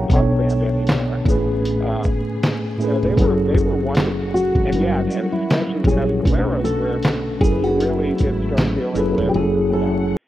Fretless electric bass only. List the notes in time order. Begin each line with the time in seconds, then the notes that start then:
0.10 B1
1.26 A1
3.03 E1
3.18 F#1
4.55 G#1
4.72 F#1
5.85 A#1
6.26 B1
7.41 F#1
8.21 G#1
8.57 A1
8.95 F#1
9.18 E1
9.34 F#1